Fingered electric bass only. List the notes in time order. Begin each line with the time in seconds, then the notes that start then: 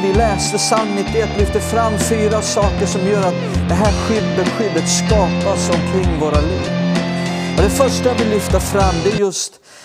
0.15 D2
1.07 D2
1.39 E2
2.63 F2
3.55 F2
3.86 F2
4.19 F3
5.11 F2
6.34 F2
6.66 F3
7.58 F2
8.81 E2
9.14 E3